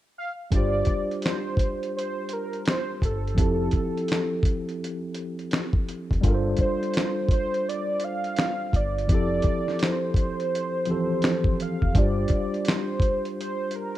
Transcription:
0.18 F5
0.51 G1 G3 D4 F4 D5, kick, closed hi-hat
0.56 G4 C5
0.85 kick, closed hi-hat
1.11 closed hi-hat
1.22 C5, snare, closed hi-hat
1.27 finger snap
1.57 kick, closed hi-hat
1.83 closed hi-hat
1.97 C5, closed hi-hat
2.29 closed hi-hat
2.33 A#4
2.53 closed hi-hat
2.65 C5, finger snap, snare, closed hi-hat
3.02 G1 A4, kick, closed hi-hat
3.27 closed hi-hat
3.34 F1 F3 C4 E4, kick, closed hi-hat
3.40 G4 A4
3.71 kick, closed hi-hat
3.97 closed hi-hat
4.08 snare, closed hi-hat
4.13 finger snap
4.43 kick, closed hi-hat
4.69 closed hi-hat
4.84 closed hi-hat
5.14 closed hi-hat
5.39 closed hi-hat
5.51 finger snap, snare, closed hi-hat
5.73 kick
5.89 closed hi-hat
6.11 F1, kick, closed hi-hat
6.21 G1 G3 D4 F4, kick, closed hi-hat
6.26 A4 A#4
6.34 C5
6.57 kick, closed hi-hat
6.61 C5
6.83 closed hi-hat
6.94 snare, closed hi-hat
6.98 finger snap
7.29 kick, closed hi-hat
7.33 C5
7.54 closed hi-hat
7.69 D5, closed hi-hat
8.00 closed hi-hat
8.04 F5
8.24 closed hi-hat
8.36 finger snap, snare, closed hi-hat
8.73 G1 D5, kick, closed hi-hat
8.98 closed hi-hat
9.08 F1 F3 C4 E4, kick, closed hi-hat
9.12 G4 A4 D5
9.42 kick, closed hi-hat
9.68 snare
9.79 snare, closed hi-hat
9.84 C5, finger snap
10.14 kick, closed hi-hat
10.40 closed hi-hat
10.55 closed hi-hat
10.85 E3 F3 C4, closed hi-hat
10.90 G4 A4
11.22 finger snap, snare, closed hi-hat
11.44 kick
11.60 F5, closed hi-hat
11.82 F1, kick
11.94 G1 G3 D4 F4, kick, closed hi-hat
11.98 G4 C5 D5
12.28 kick, closed hi-hat
12.54 closed hi-hat
12.65 snare, closed hi-hat
12.69 C5, finger snap
13.00 kick, closed hi-hat
13.25 closed hi-hat
13.41 C5, closed hi-hat
13.71 closed hi-hat
13.76 A#4

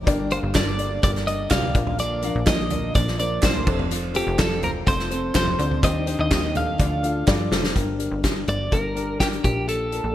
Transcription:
0.06 G1 G2 D3 G3 A#3 D4 G4 A#4 D5, kick, closed hi-hat
0.30 G3 A#3 D4 G4 A#4 C5 F5, closed hi-hat
0.43 G1
0.54 G1 G2 D3 G3 A#3 D4 G4 A#4 D5, kick, snare, clap, closed hi-hat
0.78 D4 G4 A#4 D5, closed hi-hat
1.02 G1 G3 A#3 D4 G4 A#4 D5, kick, closed hi-hat
1.15 snare
1.26 G3 A#3 D4 G4 A#4 D5 D#5, closed hi-hat
1.50 C2 G2 D3 G3 A#3 D4 G4 A#4 D5 F5, kick, snare, clap, closed hi-hat
1.63 floor tom
1.74 A#1 A#2 F3 A#3 D4 F4 A#4 D5, kick, closed hi-hat
1.87 floor tom
1.99 A#2 D3 F3 A#3 D4 A#4 D5, closed hi-hat
2.22 F3 A#3 D4 F4 A#4 F5, closed hi-hat
2.35 A#1
2.46 A#1 A#2 D3 F3 A#3 D4 F4 A#4 D5 D#5, kick, snare, clap, closed hi-hat
2.70 D4 F4 A#4 D5, closed hi-hat, floor tom
2.94 A#1 F3 A#3 D4 F4 A#4 D5, kick, closed hi-hat
3.07 snare
3.18 F3 A#3 D4 F4 A#4 C5 D5, closed hi-hat
3.42 A#1 A#2 D3 F3 A#3 D4 F4 A#4 C5 D5, kick, snare, clap, closed hi-hat
3.55 floor tom
3.66 F1 C4 F4 A4 C5, kick, crash
3.79 floor tom
3.91 F3 C4 F4 A4, closed hi-hat
4.14 C4 F4 G4 A4 C5, closed hi-hat
4.27 F1
4.38 F1 F3 C4 F4 A4 D5, kick, snare, clap, closed hi-hat
4.62 C4 F4 A4 A#4 C5, closed hi-hat, floor tom
4.86 F1 F3 C4 F4 A4 C5, kick, closed hi-hat
4.99 snare
5.10 C4 F4 A4 C5, closed hi-hat
5.34 F1 F3 C4 F4 A4 C5, kick, snare, clap, closed hi-hat
5.47 floor tom
5.58 D2 C4 F4 A4 D5, closed hi-hat
5.71 floor tom
5.82 D#2 D#3 G3 C4 D4 D#4 G4 C5 D#5, kick, closed hi-hat
6.06 C4 D4 D#4 G4 C5, closed hi-hat
6.19 D#2 D#5
6.30 D#2 D#3 G3 C4 D4 D#4 G4 C5, kick, snare, clap, closed hi-hat
6.55 D4 D#4 G4 A4 F5, closed hi-hat, floor tom
6.78 D2 D3 F3 D4 F4 A4 D5, kick, closed hi-hat
7.03 D4 F4 A4 F5, closed hi-hat
7.27 G2 D3 F3 D4 F4 A4 D5, kick, snare, clap
7.51 F1 D4 F4 A4 C5, snare
7.64 snare
7.75 G1 G2 D4 G4 A#4, kick, closed hi-hat
7.99 D4 G4 A#4, closed hi-hat
8.11 G1
8.23 D4 G4 A#4, kick, snare, closed hi-hat
8.47 G1 D4 G4 C5 D5, closed hi-hat
8.71 G1 D4 G4 A#4, kick, closed hi-hat
8.95 D4 G4 A#4, closed hi-hat
9.19 D4 G4 A#4, kick, snare, closed hi-hat
9.33 closed hi-hat
9.43 A#1 A#2 D4 F4 G4 A#4, kick, closed hi-hat
9.68 A4, closed hi-hat
9.92 D4 F4 A#4, closed hi-hat
10.04 A#1

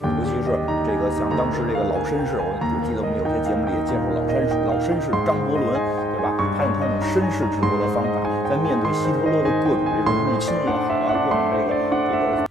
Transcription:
0.04 D#2 G5
0.25 G4
0.47 D#5
0.68 D#4 A#5
0.88 G#5
1.10 A#5
1.16 D#4
1.31 D2 A#5
1.54 A#4
1.75 F5
1.95 G#5
2.19 G5
2.39 G#5
2.61 D#2 A#5
2.81 A#4
3.03 D#5
3.25 D#4 G5
3.46 F5
3.67 G5
3.72 D#4
3.89 A#2 A#5
4.09 A#4
4.29 D#5
4.51 D#4 G5
4.72 F5
4.92 G5
4.98 D#4
5.13 G#2 C6
5.33 C5
5.55 D#5
5.75 D#4 G#5
5.98 G5
6.18 G#5
6.23 D#4
6.39 G2 C#6
6.59 C#5
6.82 D#5
7.02 D#4 A#5
7.22 G#5
7.43 A#5
7.48 D#4
7.62 G#2 C6
7.83 C5
8.04 D#5
8.25 D#4 G#5
8.45 G5
8.65 G#5
8.70 D#4
8.85 D#3 C6
9.05 C5
9.26 D#5
9.45 D#4 G#5
9.66 G5
9.86 G#5
9.91 D#4
10.06 A2 C6
10.27 C5
10.48 D5
10.67 D4 F#5
10.90 E5
11.09 F#5
11.15 D4
11.31 A3 C6
11.52 C5
11.71 D5
11.92 D4 F#5
12.13 E5
12.33 F#5
12.38 D4

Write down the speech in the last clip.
尤其是这个像当时这个老绅士，我我记得我们有些节目里也介绍老绅士老绅士张伯伦，对吧？他用他那种绅士治国的方法，在面对希特勒的各种这种入侵也好啊，各种这个这个